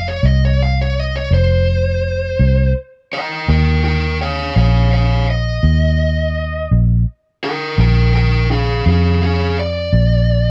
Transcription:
Already playing: fingered electric bass F1
0.08 lead electric guitar C#5
0.23 fingered electric bass C2, lead electric guitar D#5
0.45 lead electric guitar C#5
0.63 lead electric guitar F5
0.81 lead electric guitar C#5
1.00 lead electric guitar D#5
1.16 lead electric guitar C#5
1.31 fingered electric bass F1, lead electric guitar C5
2.39 fingered electric bass C2
3.13 lead electric guitar D#5 G5
3.48 fingered electric bass D#2, lead electric guitar A#4 G5
3.85 lead electric guitar A#4 G5
4.22 lead electric guitar C#5 F5
4.56 fingered electric bass A#1, lead electric guitar C#5 F5
4.93 lead electric guitar C#5 F5
5.30 lead electric guitar D#5
5.63 fingered electric bass D#2
6.71 fingered electric bass A#1
7.44 lead electric guitar A#4 G5
7.78 fingered electric bass A#1, lead electric guitar A#4 G5
8.16 lead electric guitar A#4 G5
8.51 lead electric guitar G#4 F5
8.86 fingered electric bass F2, lead electric guitar G#4 F5
9.23 lead electric guitar G#4 F5
9.59 lead electric guitar D5
9.93 fingered electric bass A#1

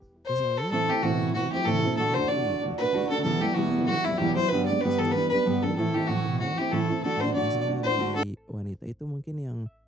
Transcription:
0.26 fiddle C5
0.58 fiddle A4
0.71 steel-string acoustic guitar A2 E3 A3 C4 E4, fiddle A4
0.89 steel-string acoustic guitar A3 C4 E4, fiddle G4
1.02 steel-string acoustic guitar A2 E3 A3 C4 E4, fiddle F#4
1.33 steel-string acoustic guitar E3 A3 C4 E4, fiddle F#4
1.51 steel-string acoustic guitar A3 C4 E4, fiddle G4
1.65 steel-string acoustic guitar A2 E3 A3 C4 E4, fiddle A4
1.83 steel-string acoustic guitar A3 C4 E4
1.97 steel-string acoustic guitar D3 A3 D4 F#4, fiddle A4
2.14 steel-string acoustic guitar D4 F#4, fiddle C5
2.19 steel-string acoustic guitar A3
2.28 steel-string acoustic guitar D3 A3 D4 F#4, fiddle D5
2.61 steel-string acoustic guitar D3 A3 D4 F#4
2.78 steel-string acoustic guitar A3 D4 F#4, fiddle B4
2.92 steel-string acoustic guitar D3 A3 D4 F#4
3.09 steel-string acoustic guitar A3 D4 F#4, fiddle A4
3.23 steel-string acoustic guitar E2 B2 E3 G3 B3 E4, fiddle A4
3.41 steel-string acoustic guitar E3 G3 B3 E4, fiddle G4
3.54 steel-string acoustic guitar E2 B2 E3 G3 B3 E4, fiddle F#4
3.86 steel-string acoustic guitar E3 G3 B3, fiddle F#4
3.90 steel-string acoustic guitar E4
4.04 steel-string acoustic guitar G3 B3 E4, fiddle E4
4.08 steel-string acoustic guitar E3
4.18 steel-string acoustic guitar E2 B2 E3 G3 B3 E4, fiddle G4
4.35 steel-string acoustic guitar G3 B3 E4, fiddle C5
4.40 steel-string acoustic guitar E3
4.48 steel-string acoustic guitar G2 D3, fiddle B4
4.53 steel-string acoustic guitar G3 B3 D4 G4
4.66 steel-string acoustic guitar G4, fiddle D5
4.70 steel-string acoustic guitar G3 B3 D4
4.81 steel-string acoustic guitar G2 D3 G3 B3, fiddle B4
4.85 steel-string acoustic guitar D4 G4
4.99 fiddle A4
5.12 steel-string acoustic guitar G3 B3, fiddle B4
5.17 steel-string acoustic guitar D4 G4
5.30 steel-string acoustic guitar G4, fiddle B4
5.34 steel-string acoustic guitar G3 B3 D4
5.45 steel-string acoustic guitar G2 D3 G3 B3 D4 G4
5.63 steel-string acoustic guitar G3 B3 D4 G4, fiddle A4
5.76 steel-string acoustic guitar A2 E3 A3 C4 E4, fiddle A4
5.94 steel-string acoustic guitar C4 E4, fiddle G4
5.99 steel-string acoustic guitar A3
6.07 steel-string acoustic guitar A2 E3 A3 C4 E4, fiddle F#4
6.40 steel-string acoustic guitar E3 A3 C4 E4, fiddle F#4
6.58 steel-string acoustic guitar A3 C4 E4, fiddle G4
6.72 steel-string acoustic guitar A2 E3 A3 C4 E4, fiddle A4
6.90 steel-string acoustic guitar A3 C4 E4
7.03 steel-string acoustic guitar D3 A3 D4 F#4, fiddle A4
7.21 steel-string acoustic guitar A3 D4 F#4, fiddle C5
7.34 steel-string acoustic guitar D3 A3 D4 F#4, fiddle D5
7.66 steel-string acoustic guitar D3 A3 D4 F#4
7.84 steel-string acoustic guitar A3 D4 F#4, fiddle C5
7.99 steel-string acoustic guitar D3 A3 D4 F#4
8.15 steel-string acoustic guitar D4 F#4, fiddle A4
8.20 steel-string acoustic guitar A3

